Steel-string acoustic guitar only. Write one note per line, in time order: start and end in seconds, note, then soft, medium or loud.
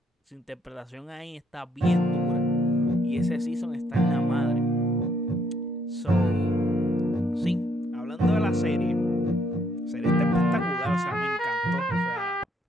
1.81 2.86 A#2 medium
1.81 2.89 D3 medium
1.81 2.90 F3 medium
1.81 3.87 A#3 medium
1.81 3.87 D4 medium
1.85 3.87 A#4 medium
2.87 3.09 A#2 soft
2.87 3.10 D3 medium
2.87 3.11 F3 medium
3.15 3.36 A#2 soft
3.15 3.37 D3 soft
3.15 3.37 F3 soft
3.93 5.00 A#2 medium
3.93 5.02 D3 medium
3.93 5.04 F3 medium
3.93 6.00 A#3 medium
3.93 6.00 D4 medium
3.98 6.00 A#4 medium
5.01 5.22 A#2 soft
5.01 5.23 D3 soft
5.01 5.24 F3 medium
5.28 5.49 A#2 soft
5.28 5.50 D3 soft
5.28 5.50 F3 soft
6.06 7.12 G2 medium
6.06 7.15 D3 medium
6.06 7.16 F3 medium
6.06 8.13 A#3 medium
6.06 8.13 D4 medium
6.11 8.13 A#4 medium
7.13 7.35 G2 medium
7.13 7.35 D3 medium
7.13 7.36 F3 medium
7.40 7.61 G2 soft
7.40 7.62 D3 soft
7.40 7.63 F3 soft
8.19 9.23 G2 medium
8.19 9.26 D3 medium
8.19 9.27 F3 medium
8.19 10.04 A#3 medium
8.19 10.04 D4 medium
8.23 10.03 A#4 medium
9.24 9.46 G2 soft
9.24 9.47 D3 medium
9.24 9.48 F3 medium
9.51 9.73 G2 soft
9.51 9.73 D3 soft
9.51 9.74 F3 soft
10.04 10.30 A#2 medium
10.04 10.30 D3 medium
10.04 10.31 F3 medium
10.04 10.31 A#3 medium
10.04 10.31 D4 medium
10.04 10.31 A#4 medium
10.31 10.56 A#2 medium
10.31 10.57 D3 medium
10.31 10.58 F3 medium
10.31 10.58 A#3 medium
10.31 10.58 D4 medium
10.31 10.58 A#4 medium
10.57 10.78 A#2 soft
10.57 10.79 D3 soft
10.57 10.80 F3 soft
10.84 11.05 A#2 soft
10.84 11.06 D3 soft
10.84 11.07 F3 medium
11.09 11.31 A#2 soft
11.09 11.32 D3 soft
11.09 11.33 F3 soft
11.63 11.84 A#2 soft
11.63 11.85 D3 soft
11.63 11.86 F3 soft
11.88 12.10 A#2 soft
11.88 12.11 D3 medium
11.88 12.12 F3 medium